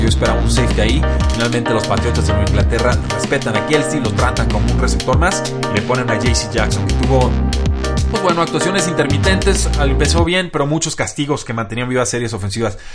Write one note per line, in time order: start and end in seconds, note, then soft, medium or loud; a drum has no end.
0.00 0.23 C2 medium
0.00 10.26 C3 medium
0.00 10.26 A#3 medium
0.00 2.60 D#4 medium
0.08 kick loud
0.25 0.86 A#1 medium
0.25 0.40 D#4 loud
0.25 0.40 G4 medium
0.25 0.40 A#4 medium
0.25 0.40 D5 loud
0.25 closed hi-hat soft
0.57 0.72 D#4 medium
0.57 0.72 G4 medium
0.57 0.72 A#4 medium
0.57 0.72 D5 medium
0.57 cross-stick soft
0.57 closed hi-hat medium
0.71 snare loud
0.89 1.32 C2 medium
0.89 closed hi-hat soft
1.03 1.16 D#4 medium
1.03 1.16 G4 medium
1.03 1.16 A#4 medium
1.03 1.17 D5 medium
1.20 1.46 D#4 medium
1.20 1.46 G4 medium
1.20 1.46 A#4 medium
1.20 1.46 D5 medium
1.20 kick loud
1.20 closed hi-hat soft
1.24 closed hi-hat soft
1.30 closed hi-hat soft
1.34 closed hi-hat soft
1.40 closed hi-hat medium
1.45 closed hi-hat medium
1.52 closed hi-hat soft
1.66 1.92 D#4 loud
1.66 1.92 G4 medium
1.66 1.92 A#4 medium
1.66 1.92 D5 loud
1.84 closed hi-hat medium
1.97 2.44 D#2 loud
1.97 2.16 D#4 medium
1.97 2.16 G4 medium
1.97 2.16 A#4 medium
1.97 2.16 D5 loud
1.97 snare loud
2.15 closed hi-hat medium
2.29 2.47 D#4 loud
2.29 2.47 G4 medium
2.29 2.47 A#4 medium
2.29 2.47 D#5 loud
2.47 2.58 C2 medium
2.47 closed hi-hat medium
2.60 3.07 C2 loud
2.60 10.26 G4 medium
2.60 kick loud
2.79 2.93 D#4 medium
2.79 2.93 G4 medium
2.79 2.93 A#4 medium
2.79 2.93 D5 medium
2.79 closed hi-hat soft
2.92 kick loud
2.92 shaker medium
3.10 3.24 D#4 medium
3.10 3.24 G4 medium
3.10 3.24 A#4 medium
3.10 3.24 D5 loud
3.10 cross-stick medium
3.10 closed hi-hat medium
3.24 snare loud
3.42 closed hi-hat soft
3.55 3.69 D#4 medium
3.55 3.69 G4 medium
3.55 3.69 A#4 medium
3.55 3.69 D5 loud
3.55 cross-stick medium
3.55 snare soft
3.73 3.98 D#4 medium
3.73 3.98 G4 medium
3.73 3.98 A#4 medium
3.73 3.98 D5 loud
3.73 closed hi-hat medium
4.05 4.34 G2 loud
4.05 closed hi-hat soft
4.18 4.37 D#4 medium
4.18 4.37 G4 medium
4.18 4.37 A#4 medium
4.18 4.37 D5 loud
4.18 kick medium
4.18 cross-stick medium
4.18 shaker medium
4.36 4.97 A#1 medium
4.36 closed hi-hat medium
4.50 snare loud
4.68 closed hi-hat soft
5.00 closed hi-hat medium
5.13 kick loud
5.31 5.45 D#4 loud
5.31 5.45 G4 medium
5.31 5.45 A#4 medium
5.31 5.45 D5 loud
5.31 closed hi-hat soft
5.45 shaker medium
5.63 5.77 D#4 medium
5.63 5.77 G4 medium
5.63 5.77 A#4 medium
5.63 5.77 D5 loud
5.63 cross-stick medium
5.63 closed hi-hat medium
5.77 snare loud
5.95 closed hi-hat soft
6.08 6.22 D#4 medium
6.08 6.22 G4 medium
6.08 6.22 A#4 medium
6.08 6.22 D5 medium
6.26 6.51 D#4 medium
6.26 6.51 G4 medium
6.26 6.51 A#4 medium
6.26 6.51 D5 medium
6.26 kick loud
6.26 closed hi-hat medium
6.57 6.69 A#1 loud
6.57 closed hi-hat soft
6.71 6.86 G2 loud
6.71 shaker medium
6.89 7.00 C2 medium
6.89 closed hi-hat medium
7.02 7.49 C2 medium
7.02 snare loud
7.21 closed hi-hat medium
7.52 7.64 C2 loud
7.52 closed hi-hat medium
7.66 8.12 C2 loud
7.66 kick loud
7.84 7.98 D#4 medium
7.84 7.98 G4 medium
7.84 7.98 A#4 medium
7.84 7.98 D5 medium
7.84 closed hi-hat medium
7.97 kick loud
7.97 shaker medium
8.15 8.29 D#4 medium
8.15 8.29 G4 medium
8.15 8.29 A#4 medium
8.15 8.29 D5 loud
8.15 cross-stick medium
8.15 closed hi-hat medium
8.29 snare loud
8.47 closed hi-hat soft
8.61 8.74 D#4 medium
8.61 8.74 G4 medium
8.61 8.74 A#4 medium
8.61 8.74 D5 loud
8.78 9.04 D#4 medium
8.78 9.04 G4 medium
8.78 9.04 A#4 medium
8.78 9.04 D5 loud
8.78 closed hi-hat medium
9.10 9.39 G2 loud
9.10 closed hi-hat soft
9.23 9.42 D#4 loud
9.23 9.42 G4 medium
9.23 9.42 A#4 medium
9.23 9.42 D5 loud
9.23 kick medium
9.23 cross-stick medium
9.23 shaker medium
9.42 10.02 A#1 medium
9.42 closed hi-hat medium
9.55 snare loud
9.73 closed hi-hat medium
10.04 10.16 D#2 loud
10.04 closed hi-hat medium
10.18 kick loud